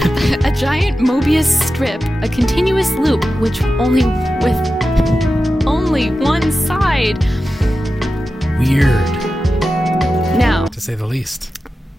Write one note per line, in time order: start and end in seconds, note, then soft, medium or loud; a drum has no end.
0.00 0.33 B1 medium
0.00 1.19 E3 medium
0.00 0.25 E3 medium
0.00 1.20 B3 medium
0.00 0.25 B3 medium
0.00 1.21 D#4 medium
0.00 0.25 D#4 medium
0.00 1.05 G#4 medium
0.00 0.24 G#4 medium
0.00 1.18 G#4 medium
0.00 2.43 G#5 medium
0.00 cross-stick medium
0.00 closed hi-hat medium
0.00 shaker medium
0.25 0.42 B3 soft
0.25 0.42 D#4 medium
0.25 0.41 G#4 medium
0.25 shaker medium
0.41 0.92 F#1 medium
0.41 1.05 E3 medium
0.41 1.06 B3 medium
0.41 1.05 D#4 medium
0.41 1.04 G#4 medium
0.41 kick medium
0.41 closed hi-hat soft
0.41 shaker soft
0.65 shaker soft
0.81 kick loud
0.81 closed hi-hat medium
0.81 shaker medium
1.05 1.21 B3 medium
1.05 1.21 D#4 soft
1.05 1.21 G#4 medium
1.05 shaker soft
1.19 1.85 E1 loud
1.19 2.26 E3 medium
1.19 1.45 E3 medium
1.19 2.27 B3 medium
1.19 1.45 B3 medium
1.19 2.27 D#4 medium
1.19 1.45 D#4 medium
1.19 1.29 F#4 medium
1.19 1.43 G#4 medium
1.19 closed hi-hat soft
1.19 shaker soft
1.29 2.31 G#4 medium
1.45 1.60 B3 soft
1.45 1.61 D#4 medium
1.45 1.61 G#4 medium
1.45 shaker medium
1.61 1.99 E3 medium
1.61 2.00 B3 medium
1.61 2.01 D#4 medium
1.61 2.02 G#4 medium
1.61 cross-stick medium
1.61 closed hi-hat medium
1.61 shaker medium
1.86 shaker medium
2.00 2.33 A1 medium
2.00 2.41 E3 medium
2.00 2.41 B3 medium
2.00 2.41 D#4 medium
2.00 2.42 G#4 medium
2.00 closed hi-hat medium
2.00 shaker soft
2.25 shaker medium
2.40 2.92 B1 loud
2.40 2.79 B2 medium
2.40 2.94 F#3 medium
2.40 2.80 F#3 medium
2.40 2.81 A3 medium
2.40 2.94 B3 medium
2.40 2.95 D#4 medium
2.40 2.82 D#4 medium
2.40 2.95 A4 medium
2.40 3.63 A4 loud
2.40 kick loud
2.40 closed hi-hat medium
2.40 shaker medium
2.66 shaker soft
2.80 3.05 B2 medium
2.80 3.05 F#3 medium
2.80 3.04 A3 medium
2.80 3.03 D#4 medium
2.80 closed hi-hat soft
2.80 shaker soft
3.04 3.18 D#2 medium
3.04 4.24 F#3 medium
3.04 3.20 F#3 soft
3.04 3.21 A3 medium
3.04 4.25 A3 medium
3.04 4.24 B3 medium
3.04 3.21 D#4 medium
3.04 4.25 D#4 medium
3.04 shaker medium
3.20 3.53 F#1 medium
3.20 3.45 B2 medium
3.20 3.45 F#3 medium
3.20 3.44 A3 medium
3.20 3.42 D#4 medium
3.20 cross-stick medium
3.20 closed hi-hat medium
3.20 shaker medium
3.44 3.60 F#3 soft
3.44 3.61 A3 soft
3.44 3.60 D#4 medium
3.44 shaker medium
3.60 3.93 B1 medium
3.60 4.24 B2 medium
3.60 4.25 F#3 medium
3.60 4.24 A3 medium
3.60 4.23 D#4 medium
3.60 3.99 G#4 loud
3.60 kick medium
3.60 closed hi-hat soft
3.60 shaker soft
3.84 shaker soft
4.00 4.33 D#2 medium
4.00 4.83 F#4 medium
4.00 kick medium
4.00 closed hi-hat medium
4.00 shaker medium
4.24 4.40 F#3 soft
4.24 4.41 A3 soft
4.24 4.41 D#4 medium
4.24 shaker medium
4.40 4.73 D#2 medium
4.40 4.65 B2 medium
4.40 5.46 F#3 medium
4.40 4.65 F#3 medium
4.40 4.64 A3 medium
4.40 5.47 B3 medium
4.40 4.63 D#4 medium
4.40 5.48 A4 medium
4.40 5.47 D#5 medium
4.40 closed hi-hat soft
4.40 shaker soft
4.64 4.80 F#3 soft
4.64 4.81 A3 soft
4.64 4.80 D#4 soft
4.64 shaker medium
4.81 5.13 B1 medium
4.81 5.19 B2 medium
4.81 5.20 F#3 medium
4.81 5.21 A3 medium
4.81 5.23 E4 medium
4.81 cross-stick medium
4.81 closed hi-hat medium
4.81 shaker medium
5.06 shaker medium
5.20 5.53 A1 medium
5.20 5.59 B2 medium
5.20 5.60 F#3 medium
5.20 5.61 A3 medium
5.20 5.61 D#4 medium
5.20 7.99 D#4 medium
5.20 closed hi-hat medium
5.20 shaker soft
5.44 shaker medium
5.60 6.12 B1 loud
5.60 5.99 B2 medium
5.60 6.14 F#3 medium
5.60 5.99 F#3 medium
5.60 6.00 A3 medium
5.60 6.14 B3 medium
5.60 6.15 D#4 medium
5.60 6.01 D#4 medium
5.60 6.15 A4 medium
5.60 kick loud
5.60 closed hi-hat medium
5.60 shaker medium
5.86 shaker soft
6.00 6.24 B2 medium
6.00 6.25 F#3 medium
6.00 6.25 A3 medium
6.00 6.23 D#4 medium
6.00 closed hi-hat soft
6.00 shaker soft
6.24 6.38 B1 medium
6.24 7.44 F#3 medium
6.24 6.40 F#3 medium
6.24 6.40 A3 medium
6.24 7.44 B3 medium
6.24 6.41 D#4 medium
6.24 7.45 D#4 medium
6.24 7.45 A4 medium
6.24 shaker medium
6.40 6.73 F#1 medium
6.40 6.65 B2 medium
6.40 6.65 F#3 medium
6.40 6.64 A3 medium
6.40 6.63 D#4 medium
6.40 cross-stick medium
6.40 closed hi-hat medium
6.40 shaker medium
6.64 6.81 F#3 soft
6.64 6.81 A3 medium
6.64 6.81 D#4 medium
6.64 shaker soft
6.81 7.13 A1 loud
6.81 7.45 B2 medium
6.81 7.46 F#3 medium
6.81 7.45 A3 medium
6.81 7.44 D#4 medium
6.81 kick medium
6.81 closed hi-hat medium
6.81 shaker medium
7.05 shaker soft
7.21 7.53 F#1 loud
7.21 kick loud
7.21 closed hi-hat medium
7.21 shaker medium
7.45 7.61 F#3 medium
7.45 7.61 A3 medium
7.45 7.61 D#4 medium
7.45 shaker medium
7.60 8.25 G#1 medium
7.60 7.85 B2 medium
7.60 8.66 F#3 medium
7.60 7.85 F#3 medium
7.60 7.85 A3 medium
7.60 8.67 B3 medium
7.60 8.67 D#4 medium
7.60 7.84 D#4 medium
7.60 8.68 A4 medium
7.60 kick medium
7.60 closed hi-hat soft
7.60 shaker soft
7.85 8.01 F#3 soft
7.85 8.01 A3 medium
7.85 8.01 D#4 medium
7.85 shaker medium
8.01 8.25 B2 medium
8.01 8.26 F#3 medium
8.01 8.26 A3 medium
8.01 8.24 D#4 medium
8.01 cross-stick medium
8.01 closed hi-hat medium
8.01 shaker medium
8.26 8.41 F#3 soft
8.26 8.42 A3 soft
8.26 8.41 D#4 medium
8.26 shaker medium
8.41 8.74 D#2 medium
8.41 8.82 B2 medium
8.41 8.82 F#3 medium
8.41 8.82 A3 medium
8.41 8.83 D#4 medium
8.41 closed hi-hat medium
8.41 shaker medium
8.65 shaker soft
8.80 9.13 E2 loud
8.80 9.34 E3 medium
8.80 9.20 E3 medium
8.80 9.35 F#3 medium
8.80 9.35 G#3 medium
8.80 9.21 G#3 medium
8.80 9.35 B3 medium
8.80 9.22 B3 medium
8.80 9.36 F#4 medium
8.80 9.23 F#4 medium
8.80 9.20 G#4 medium
8.80 9.23 G#4 loud
8.80 9.19 B4 loud
8.80 10.68 B4 medium
8.80 10.68 F#5 medium
8.80 10.68 G#5 medium
8.80 10.68 E6 loud
8.80 kick loud
8.80 closed hi-hat medium
8.80 crash loud
8.80 tambourine soft
8.80 shaker medium
9.06 shaker medium
9.20 9.59 E3 medium
9.20 9.60 G#3 medium
9.20 9.61 B3 medium
9.20 9.61 F#4 medium
9.20 closed hi-hat soft
9.20 tambourine medium
9.20 shaker medium
9.24 9.63 G#4 loud
9.44 9.58 E2 medium
9.44 9.78 E3 medium
9.44 9.78 F#3 medium
9.44 9.78 G#3 medium
9.44 9.79 B3 medium
9.44 9.79 F#4 medium
9.44 9.61 A4 medium
9.44 9.61 C#5 medium
9.44 kick loud
9.44 shaker medium
9.61 10.25 E3 medium
9.61 10.03 E3 loud
9.61 10.25 G#3 medium
9.61 10.25 B3 medium
9.61 10.23 F#4 medium
9.61 10.45 F#4 medium
9.61 10.00 B4 medium
9.61 10.00 E5 medium
9.61 cross-stick medium
9.61 closed hi-hat medium
9.61 tambourine medium
9.61 shaker medium
9.84 10.68 E3 medium
9.84 10.68 F#3 medium
9.84 10.68 G#3 medium
9.84 10.68 B3 medium
9.84 10.68 F#4 medium
9.84 shaker medium
10.01 10.33 E2 loud
10.01 10.25 A4 medium
10.01 10.25 C#5 medium
10.01 cross-stick medium
10.01 closed hi-hat medium
10.01 tambourine medium
10.01 shaker medium
10.24 10.66 G#3 soft
10.24 10.65 B3 medium
10.24 10.63 F#4 medium
10.24 tambourine soft
10.24 shaker soft
10.41 10.68 F#2 loud
10.41 10.68 E4 medium
10.41 kick loud
10.41 closed hi-hat medium
10.41 tambourine medium
10.41 shaker medium
10.64 10.68 F#4 soft